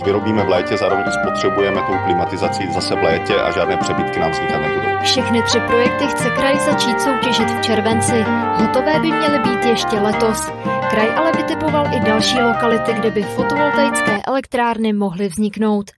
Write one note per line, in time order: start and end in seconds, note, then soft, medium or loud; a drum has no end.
0.00 0.49 G2 medium
0.00 0.36 D3 medium
0.00 0.37 F3 medium
0.00 0.37 A#3 medium
0.04 0.37 D4 medium
0.04 0.38 G4 medium
0.04 high conga soft
0.21 0.57 A#4 medium
0.21 high conga soft
0.37 0.54 D3 medium
0.37 0.55 F3 medium
0.37 0.55 A#3 medium
0.37 0.55 D4 medium
0.37 0.55 G4 medium
0.37 0.54 G4 medium
0.37 high conga medium
0.37 claves medium
0.55 1.03 D2 medium
0.55 0.72 A#3 soft
0.55 0.89 D4 medium
0.55 0.72 D4 soft
0.55 0.72 G4 soft
0.55 0.91 D5 loud
0.55 high conga soft
0.72 muted steel-string acoustic guitar stroke medium
0.72 high conga soft
0.72 claves medium
0.89 1.06 A#3 soft
0.89 1.06 D4 soft
0.89 1.06 G4 soft
0.89 1.06 G4 medium
0.89 1.26 F5 medium
0.89 high conga soft
1.06 1.86 C2 medium
1.06 1.40 D3 medium
1.06 1.40 F3 medium
1.06 1.40 A#3 medium
1.06 1.41 D4 medium
1.06 1.41 G4 medium
1.06 1.23 D5 medium
1.06 high conga medium
1.23 1.60 D#5 loud
1.23 high conga medium
1.40 1.73 C3 medium
1.40 1.74 D#3 medium
1.40 1.74 A#3 medium
1.40 1.74 C4 medium
1.40 1.75 G4 medium
1.40 high conga soft
1.40 claves medium
1.58 1.91 C5 medium
1.58 1.77 D5 medium
1.58 high conga soft
1.75 1.91 C3 medium
1.75 1.92 D#3 medium
1.75 1.92 A#3 medium
1.75 1.92 C4 medium
1.75 1.91 G4 medium
1.75 1.92 C5 medium
1.75 high conga medium
1.92 2.40 G2 loud
1.92 2.08 A#3 soft
1.92 2.08 C4 medium
1.92 2.25 G4 medium
1.92 2.09 G4 medium
1.92 2.57 A#4 medium
1.92 high conga soft
1.92 claves medium
2.09 muted steel-string acoustic guitar stroke medium
2.09 high conga soft
2.26 2.43 A#3 soft
2.26 2.43 C4 soft
2.26 2.43 D#4 medium
2.26 2.43 G4 soft
2.26 high conga soft
2.43 3.23 G2 medium
2.43 2.77 C3 medium
2.43 2.77 D#3 medium
2.43 2.77 A#3 medium
2.43 2.77 C4 medium
2.43 2.78 C4 medium
2.43 2.78 G4 medium
2.43 high conga medium
2.61 high conga medium
2.61 claves medium
2.77 3.10 D3 medium
2.77 3.10 F3 medium
2.77 3.11 A#3 medium
2.77 3.11 D4 medium
2.77 3.12 G4 medium
2.77 high conga soft
2.95 3.32 G4 loud
2.95 high conga soft
3.11 3.28 D3 medium
3.11 3.28 F3 medium
3.11 3.29 A#3 medium
3.11 3.29 D4 medium
3.11 3.29 G4 medium
3.11 3.28 G4 medium
3.11 high conga medium
3.11 claves medium
3.29 3.77 D2 loud
3.29 3.45 A#3 soft
3.29 3.63 D4 medium
3.29 3.46 D4 soft
3.29 3.66 F4 medium
3.29 3.46 G4 medium
3.29 high conga soft
3.46 muted steel-string acoustic guitar stroke medium
3.46 high conga soft
3.46 claves medium
3.64 3.80 A#3 soft
3.64 3.80 D4 soft
3.64 3.80 G4 soft
3.64 3.80 G4 medium
3.64 3.83 G4 medium
3.64 high conga soft
3.80 4.60 C2 medium
3.80 4.14 D3 medium
3.80 4.14 F3 medium
3.80 4.14 A#3 medium
3.80 4.15 D4 medium
3.80 4.00 F4 medium
3.80 4.14 G4 medium
3.80 3.97 D5 medium
3.80 high conga medium
3.98 5.17 G4 loud
3.98 high conga medium
4.14 4.48 C3 medium
4.14 4.48 D#3 medium
4.14 4.48 A#3 medium
4.14 4.49 C4 medium
4.14 4.49 G4 medium
4.14 high conga soft
4.14 claves medium
4.32 4.65 C5 medium
4.32 high conga soft
4.49 4.65 C3 medium
4.49 4.65 D#3 medium
4.49 4.66 A#3 medium
4.49 4.65 C4 medium
4.49 4.64 G4 medium
4.49 high conga medium
4.65 5.14 G2 medium
4.65 4.82 A#3 soft
4.65 4.82 C4 soft
4.65 4.82 G4 medium
4.65 4.99 G4 medium
4.65 high conga soft
4.65 claves medium
4.83 muted steel-string acoustic guitar stroke medium
4.83 high conga soft
4.99 5.16 A#3 soft
4.99 5.17 C4 soft
4.99 5.17 D#4 medium
4.99 5.16 G4 soft
4.99 high conga soft
5.17 5.97 G2 medium
5.17 5.50 C3 medium
5.17 5.51 D#3 medium
5.17 5.51 A#3 medium
5.17 5.51 C4 medium
5.17 5.51 G4 medium
5.17 5.33 A#4 loud
5.17 high conga medium
5.35 5.54 A#4 loud
5.35 claves medium
5.51 5.84 D3 medium
5.51 5.85 F3 medium
5.51 5.85 A#3 medium
5.51 5.85 D4 medium
5.51 5.86 G4 medium
5.51 5.68 D5 loud
5.51 high conga soft
5.69 6.04 C5 loud
5.69 high conga soft
5.85 6.02 D3 medium
5.85 6.02 F3 medium
5.85 6.02 A#3 medium
5.85 6.19 D4 medium
5.85 6.02 D4 medium
5.85 6.01 G4 medium
5.85 high conga loud
5.85 claves medium
6.02 6.50 D2 loud
6.02 6.19 A#3 soft
6.02 6.19 D4 soft
6.02 6.19 G4 soft
6.02 6.19 A#4 loud
6.02 high conga soft
6.20 6.37 A#3 medium
6.20 6.39 D5 loud
6.20 muted steel-string acoustic guitar stroke medium
6.20 high conga soft
6.20 low conga medium
6.20 claves medium
6.36 6.53 A#3 soft
6.36 6.53 D4 soft
6.36 6.70 D4 medium
6.36 6.53 G4 soft
6.36 6.73 C5 loud
6.36 high conga soft
6.53 7.34 C2 medium
6.53 6.87 D3 medium
6.53 6.87 F3 medium
6.53 6.87 A#3 medium
6.53 6.88 D4 medium
6.53 6.88 G4 medium
6.53 high conga medium
6.71 7.04 G4 medium
6.71 7.08 A#4 loud
6.71 high conga medium
6.88 7.20 C3 medium
6.88 7.21 D#3 medium
6.88 7.21 A#3 medium
6.88 7.22 C4 medium
6.88 7.22 G4 medium
6.88 high conga soft
6.88 claves medium
7.05 7.39 D#4 medium
7.05 7.24 A4 loud
7.05 high conga soft
7.21 7.38 C3 medium
7.21 7.39 D#3 medium
7.21 7.39 A#3 medium
7.21 7.38 C4 medium
7.21 7.38 G4 medium
7.21 7.41 A#4 medium
7.21 high conga medium
7.39 7.87 G2 loud
7.39 7.56 A#3 medium
7.39 7.55 A#3 soft
7.39 7.56 C4 medium
7.39 7.56 G4 medium
7.39 7.90 G4 medium
7.39 high conga soft
7.39 claves medium
7.56 7.73 D#4 medium
7.56 muted steel-string acoustic guitar stroke medium
7.56 high conga soft
7.73 7.90 A#3 soft
7.73 7.90 C4 soft
7.73 7.90 G4 soft
7.73 8.07 A#4 medium
7.73 high conga soft
7.90 8.70 G2 medium
7.90 8.24 C3 medium
7.90 8.24 D#3 medium
7.90 8.24 A#3 medium
7.90 8.25 C4 medium
7.90 8.07 G4 medium
7.90 8.25 G4 medium
7.90 high conga medium
8.08 8.25 D4 medium
8.08 8.24 G4 medium
8.08 high conga medium
8.08 claves medium
8.25 8.58 D3 medium
8.25 8.58 F3 medium
8.25 8.58 A#3 medium
8.25 8.59 A#3 medium
8.25 8.59 D4 medium
8.25 8.59 G4 medium
8.25 8.44 A#4 loud
8.25 high conga soft
8.42 8.78 A4 loud
8.42 high conga soft
8.59 8.76 D3 medium
8.59 8.76 F3 medium
8.59 8.76 A#3 medium
8.59 8.92 D4 medium
8.59 8.76 D4 medium
8.59 8.75 G4 medium
8.59 high conga loud
8.59 claves medium
8.76 9.24 D2 medium
8.76 8.92 A#3 soft
8.76 8.92 D4 medium
8.76 8.92 G4 medium
8.76 8.93 G4 medium
8.76 high conga soft
8.93 9.10 A#3 medium
8.93 9.01 A#4 medium
8.93 muted steel-string acoustic guitar stroke medium
8.93 high conga soft
8.93 low conga medium
8.93 claves medium
9.10 9.27 A#3 soft
9.10 9.44 D4 medium
9.10 9.27 D4 soft
9.10 9.27 G4 soft
9.10 9.46 A4 loud
9.10 high conga soft
9.27 10.07 C2 medium
9.27 9.61 D3 medium
9.27 9.61 F3 medium
9.27 9.61 A#3 medium
9.27 9.62 D4 medium
9.27 9.61 G4 medium
9.27 high conga medium
9.45 9.78 G4 loud
9.45 9.78 G4 medium
9.45 high conga medium
9.61 9.95 C3 medium
9.61 9.95 D#3 medium
9.61 9.95 A#3 medium
9.61 9.96 C4 medium
9.61 9.96 G4 medium
9.61 high conga soft
9.61 claves medium
9.79 10.12 D#4 medium
9.79 9.97 F4 medium
9.79 high conga soft
9.96 10.12 C3 medium
9.96 10.13 D#3 medium
9.96 10.13 A#3 medium
9.96 10.13 C4 medium
9.96 10.15 G4 medium
9.96 10.12 G4 medium
9.96 high conga medium
10.13 10.45 C2 medium
10.13 10.30 A#3 loud
10.13 10.29 A#3 soft
10.13 10.30 C4 medium
10.13 10.49 D#4 medium
10.13 10.30 G4 soft
10.13 high conga soft
10.13 claves medium
10.30 10.47 D#4 medium
10.30 muted steel-string acoustic guitar stroke medium
10.30 high conga soft
10.47 10.63 A1 medium
10.47 10.64 A#3 soft
10.47 10.64 C4 soft
10.47 10.64 G4 soft
10.47 10.81 A#4 medium
10.47 high conga soft
10.64 11.44 G1 medium
10.64 10.98 C3 medium
10.64 10.98 D#3 medium
10.64 10.98 A#3 medium
10.64 10.99 C4 medium
10.64 10.99 G4 medium
10.64 10.80 C5 medium
10.64 high conga medium
10.82 10.99 D4 medium
10.82 11.01 C5 loud
10.82 claves medium
10.99 11.32 D3 medium
10.99 11.32 F3 medium
10.99 11.32 A#3 medium
10.99 11.33 A#3 medium
10.99 11.33 D4 medium
10.99 11.33 G4 medium
10.99 11.18 D5 medium
10.99 high conga soft
11.17 11.50 C5 loud
11.17 high conga soft
11.33 11.49 D3 medium
11.33 11.50 F3 medium
11.33 11.50 A#3 medium
11.33 11.67 D4 medium
11.33 11.50 D4 medium
11.33 11.49 G4 medium
11.33 high conga loud
11.33 claves medium
11.50 11.98 G2 medium
11.50 11.67 A#3 soft
11.50 11.67 D4 medium
11.50 11.67 G4 soft
11.50 11.67 A#4 medium
11.50 high conga soft
11.68 11.84 A#3 medium
11.68 muted steel-string acoustic guitar stroke medium
11.68 high conga soft
11.68 low conga medium
11.68 claves medium
11.84 12.01 A#3 soft
11.84 12.18 D4 medium
11.84 12.01 D4 soft
11.84 12.01 G4 medium
11.84 high conga soft
11.84 low conga medium
12.01 12.81 C2 medium
12.01 12.35 D3 medium
12.01 12.36 F3 medium
12.01 12.35 A#3 medium
12.01 12.36 D4 medium
12.01 12.36 G4 medium
12.01 12.19 D5 loud
12.01 high conga medium
12.19 12.52 G4 medium
12.19 12.38 D5 loud
12.19 high conga medium
12.36 12.69 C3 medium
12.36 12.69 D#3 medium
12.36 12.70 A#3 medium
12.36 12.70 C4 medium
12.36 12.70 G4 medium
12.36 12.54 F5 loud
12.36 high conga soft
12.36 claves medium
12.53 12.87 D#4 medium
12.53 12.90 D#5 loud
12.53 high conga soft
12.70 12.87 C3 medium
12.70 12.87 D#3 medium
12.70 12.87 A#3 medium
12.70 12.87 C4 medium
12.70 12.86 G4 medium
12.70 high conga medium
12.87 13.19 C2 loud
12.87 13.04 A#3 medium
12.87 13.04 A#3 soft
12.87 13.04 C4 soft
12.87 13.04 G4 medium
12.87 13.05 D5 medium
12.87 high conga soft
12.87 claves medium
13.04 13.22 D#4 medium
13.04 muted steel-string acoustic guitar stroke medium
13.04 high conga soft
13.21 13.37 A1 medium
13.21 13.38 A#3 soft
13.21 13.38 C4 soft
13.21 13.38 G4 soft
13.21 13.55 A#4 medium
13.21 high conga soft
13.38 14.17 G1 medium
13.38 13.72 C3 medium
13.38 13.72 D#3 medium
13.38 13.72 A#3 medium
13.38 13.73 C4 medium
13.38 13.73 G4 medium
13.38 13.56 A#4 loud
13.38 high conga medium
13.56 13.73 D4 medium
13.56 13.89 A#4 loud
13.56 claves medium
13.72 14.05 D3 medium
13.72 14.06 F3 medium
13.72 14.07 A#3 medium
13.72 14.07 D4 medium
13.72 14.07 G4 medium
13.72 high conga soft
13.91 14.17 D5 loud
13.91 high conga soft
14.07 14.17 D3 medium
14.07 14.17 F3 medium
14.07 14.17 A#3 medium
14.07 14.17 D4 medium
14.07 14.17 G4 medium
14.07 high conga loud
14.07 claves medium